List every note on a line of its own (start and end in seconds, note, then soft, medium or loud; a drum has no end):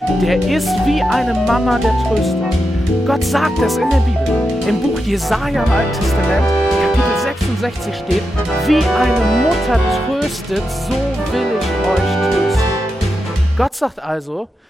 0.07 0.41 E1 medium
0.07 1.43 F#3 soft
0.07 1.44 G3 soft
0.07 1.44 D4 medium
0.07 0.31 G5 medium
0.07 kick soft
0.07 ride medium
0.31 0.43 B4 medium
0.42 0.76 G1 medium
0.42 0.65 D5 medium
0.42 kick soft
0.42 hi-hat pedal medium
0.42 ride medium
0.65 0.73 F#5 medium
0.65 snare soft
0.65 ride soft
0.75 1.11 A1 medium
0.75 1.31 E3 medium
0.75 1.31 D4 medium
0.75 1.31 F#4 loud
0.75 0.77 F#5 medium
0.75 kick soft
0.75 ride medium
0.79 1.00 G5 medium
1.02 1.13 A5 loud
1.12 1.46 B1 medium
1.12 1.35 F#5 medium
1.12 kick soft
1.12 hi-hat pedal medium
1.12 ride medium
1.35 1.48 D#5 medium
1.35 ride soft
1.47 1.81 A1 medium
1.47 2.13 C3 soft
1.47 2.14 G3 soft
1.47 2.14 B3 medium
1.47 1.70 E5 medium
1.47 kick soft
1.47 ride medium
1.70 1.82 G5 medium
1.70 snare soft
1.82 2.16 C2 medium
1.82 2.05 A5 medium
1.82 kick soft
1.82 hi-hat pedal medium
1.82 ride medium
2.05 2.83 E5 medium
2.05 ride soft
2.16 2.51 D2 medium
2.16 2.83 E3 medium
2.16 2.84 F#3 soft
2.16 2.84 C4 medium
2.16 kick soft
2.16 ride medium
2.40 2.48 E3 loud
2.40 2.48 C4 medium
2.40 2.48 D4 medium
2.40 2.48 F#4 loud
2.52 2.86 E2 loud
2.52 kick soft
2.52 snare soft
2.52 hi-hat pedal medium
2.52 ride medium
2.75 kick medium
2.87 3.21 G2 medium
2.87 3.56 E3 medium
2.87 3.56 A3 soft
2.87 3.57 B3 medium
2.87 ride medium
3.21 3.56 F#2 medium
3.21 kick soft
3.21 hi-hat pedal medium
3.21 ride medium
3.45 3.57 A#5 medium
3.45 ride medium
3.56 3.90 E2 medium
3.56 4.10 E3 medium
3.56 3.78 E3 soft
3.56 4.10 A3 medium
3.56 3.78 A3 soft
3.56 4.10 B3 medium
3.56 3.78 B3 medium
3.56 4.10 G4 loud
3.56 3.80 B5 medium
3.56 kick soft
3.56 ride medium
3.82 3.93 A5 medium
3.91 4.25 D2 loud
3.91 4.15 G5 medium
3.91 kick soft
3.91 hi-hat pedal medium
3.91 ride medium
4.16 4.59 E5 medium
4.26 4.60 B1 medium
4.26 4.42 E3 medium
4.26 4.82 E3 medium
4.26 4.42 A3 medium
4.26 4.83 A3 soft
4.26 4.42 B3 medium
4.26 4.83 B3 medium
4.26 4.42 G4 medium
4.26 kick soft
4.26 ride medium
4.49 ride medium
4.61 4.95 A#1 loud
4.61 4.77 E3 medium
4.61 4.77 A3 medium
4.61 4.77 B3 medium
4.61 4.77 F#4 loud
4.61 kick soft
4.61 hi-hat pedal medium
4.61 ride medium
4.84 4.95 E3 soft
4.84 4.95 A3 soft
4.84 4.95 B3 medium
4.84 ride soft
4.96 5.30 A1 medium
4.96 kick soft
4.96 ride medium
5.20 5.28 E3 loud
5.20 5.28 A3 medium
5.20 5.28 B3 medium
5.20 5.28 F#4 loud
5.31 5.65 E1 loud
5.31 snare medium
5.31 hi-hat pedal medium
5.43 mid tom medium
5.54 5.66 E3 medium
5.54 5.66 B3 medium
5.54 5.67 B3 medium
5.54 5.66 D4 medium
5.54 5.67 E4 medium
5.54 5.67 A4 medium
5.54 5.67 D5 medium
5.54 mid tom medium
5.65 6.00 G1 medium
5.65 6.19 E3 medium
5.65 5.88 E3 medium
5.65 6.19 A3 medium
5.65 6.19 B3 medium
5.65 5.88 B3 medium
5.65 5.89 D4 medium
5.65 5.88 E4 medium
5.65 6.19 G4 loud
5.65 5.89 A4 medium
5.65 kick medium
5.65 crash medium
5.69 5.89 B4 medium
5.69 5.89 E5 medium
5.90 5.97 E3 medium
5.90 5.97 B3 medium
5.90 5.98 B3 medium
5.90 5.97 D4 medium
5.90 5.98 E4 medium
5.90 5.98 A4 medium
5.90 5.98 D5 medium
5.99 6.35 C2 medium
5.99 6.37 E3 medium
5.99 6.37 B3 medium
5.99 6.36 E4 medium
5.99 6.02 D#5 medium
5.99 kick soft
5.99 snare medium
5.99 hi-hat pedal medium
5.99 ride medium
6.05 6.38 D4 medium
6.05 6.38 A4 medium
6.05 6.38 B4 medium
6.05 6.38 E5 loud
6.23 6.32 E3 medium
6.23 6.32 A3 medium
6.23 6.32 B3 medium
6.23 6.32 G4 loud
6.23 ride medium
6.36 6.70 D2 medium
6.36 6.94 D4 loud
6.36 6.94 E4 medium
6.36 6.95 E4 medium
6.36 6.94 G4 loud
6.36 6.95 B4 medium
6.36 6.95 D5 loud
6.36 6.96 G5 loud
6.36 kick soft
6.71 7.05 E2 medium
6.71 kick soft
6.71 snare medium
6.71 hi-hat pedal medium
6.71 ride medium
6.94 7.26 B2 medium
6.94 7.27 F3 medium
6.94 7.26 G#3 medium
6.94 7.28 F4 medium
6.94 7.28 B4 medium
6.94 7.28 D#5 medium
6.94 7.28 G#5 loud
6.94 kick medium
6.94 crash medium
7.06 7.40 F2 medium
7.41 7.75 G2 loud
7.41 kick soft
7.41 snare medium
7.41 hi-hat pedal medium
7.41 ride medium
7.75 7.97 G#2 medium
7.75 8.29 D#3 medium
7.75 8.29 B3 medium
7.75 8.29 C#4 medium
7.75 8.29 F4 loud
7.75 kick soft
7.75 ride medium
7.98 muted upright bass stroke soft
8.11 8.45 F2 medium
8.11 kick soft
8.11 snare medium
8.11 hi-hat pedal medium
8.11 ride medium
8.33 8.39 G#3 medium
8.33 8.39 B3 medium
8.33 8.41 B3 medium
8.33 8.39 D#4 medium
8.33 8.41 F4 medium
8.33 8.41 G#4 medium
8.33 8.41 D#5 medium
8.33 kick medium
8.45 8.80 C2 medium
8.45 8.67 G3 medium
8.45 8.67 B3 medium
8.45 8.68 D4 medium
8.45 8.67 E4 loud
8.45 8.68 G4 loud
8.45 8.68 B4 medium
8.45 8.68 E5 loud
8.45 kick soft
8.45 ride medium
8.68 8.80 G3 medium
8.68 8.81 B3 medium
8.68 8.82 B3 medium
8.68 8.81 D4 medium
8.68 8.82 E4 medium
8.68 8.82 G4 medium
8.68 8.82 D5 medium
8.81 9.15 D2 medium
8.81 9.15 G3 loud
8.81 9.15 B3 loud
8.81 9.17 E4 loud
8.81 9.16 F#4 medium
8.81 9.17 B4 loud
8.81 9.17 D5 loud
8.81 9.17 F#5 loud
8.81 kick soft
8.81 snare medium
8.81 hi-hat pedal medium
8.81 ride medium
9.04 kick medium
9.04 ride medium
9.16 9.50 B1 medium
9.16 9.70 G3 loud
9.16 9.70 B3 medium
9.16 9.71 D4 medium
9.16 9.70 E4 loud
9.16 9.71 G4 medium
9.16 9.71 B4 medium
9.16 9.71 E5 loud
9.16 kick soft
9.16 ride medium
9.51 9.85 G1 loud
9.51 kick soft
9.51 snare medium
9.51 hi-hat pedal medium
9.51 ride medium
9.74 10.07 A3 medium
9.74 10.07 C4 medium
9.74 10.08 E4 medium
9.74 10.07 F#4 medium
9.74 10.08 A4 medium
9.74 10.08 C5 medium
9.74 10.08 F#5 medium
9.74 kick loud
9.74 crash medium
9.87 10.08 F#1 medium
10.10 muted upright bass stroke soft
10.22 10.55 E1 medium
10.22 kick soft
10.22 snare medium
10.22 hi-hat pedal medium
10.22 ride medium
10.44 ride soft
10.56 10.90 F1 medium
10.56 11.10 D#3 medium
10.56 11.09 A3 medium
10.56 11.10 B3 medium
10.56 11.10 F4 loud
10.56 kick soft
10.56 ride medium
10.91 11.25 A1 loud
10.91 kick soft
10.91 snare medium
10.91 hi-hat pedal medium
10.91 ride medium
11.14 11.27 B3 medium
11.14 11.26 D4 medium
11.14 11.27 D#4 medium
11.14 11.27 G4 medium
11.14 11.27 D5 medium
11.14 ride medium
11.26 11.60 E2 medium
11.26 11.48 G3 medium
11.26 11.48 B3 medium
11.26 11.51 D4 medium
11.26 11.49 E4 medium
11.26 11.50 G4 medium
11.26 11.51 B4 medium
11.26 11.50 E5 loud
11.26 kick soft
11.26 ride medium
11.49 11.60 G3 medium
11.49 11.61 B3 medium
11.49 11.63 B3 medium
11.49 11.61 D4 medium
11.49 11.63 F#4 medium
11.49 11.62 G4 medium
11.49 11.62 D5 medium
11.61 11.74 D2 medium
11.61 11.96 G3 medium
11.61 11.94 B3 medium
11.61 11.97 D4 medium
11.61 11.97 E4 medium
11.61 11.97 G4 medium
11.61 11.97 B4 medium
11.61 11.97 E5 loud
11.61 kick soft
11.61 snare medium
11.61 hi-hat pedal medium
11.61 ride medium
11.74 11.85 B1 medium
11.84 11.96 G1 medium
11.84 ride medium
11.95 12.30 F#2 medium
11.95 12.53 B3 medium
11.95 12.53 D4 medium
11.95 12.55 D4 medium
11.95 12.53 G4 medium
11.95 12.55 B4 medium
11.95 12.55 F#5 medium
11.95 12.55 G5 loud
11.95 kick soft
11.95 ride medium
12.19 12.64 E3 loud
12.19 12.64 G3 medium
12.19 12.64 D4 medium
12.19 12.64 G4 loud
12.31 12.66 G#2 medium
12.31 kick soft
12.31 snare medium
12.31 hi-hat pedal medium
12.31 ride medium
12.53 12.86 C3 medium
12.53 12.86 E3 medium
12.53 12.86 A3 medium
12.53 12.88 G4 medium
12.53 12.88 C5 medium
12.53 12.88 E5 medium
12.53 12.88 A5 loud
12.53 kick loud
12.53 crash medium
12.66 13.01 A2 medium
12.66 13.20 E3 loud
12.66 13.20 A3 medium
12.66 13.20 C4 medium
12.66 13.20 G4 loud
12.89 ride medium
13.01 13.35 G2 loud
13.01 kick soft
13.01 snare medium
13.01 hi-hat pedal medium
13.01 ride medium
13.24 13.33 E3 loud
13.24 13.33 C4 medium
13.24 13.33 D4 medium
13.24 13.33 A4 loud
13.24 snare medium
13.36 13.67 D2 medium
13.36 kick soft
13.36 ride medium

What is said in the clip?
der ist wie eine Mama, der tröstet. Gott sagt das in der Bibel. Im Buch Jesaja im Alten Testament, Kapitel 66 steht, wie eine Mutter tröstet, so will ich euch trösten. Gott sagt also,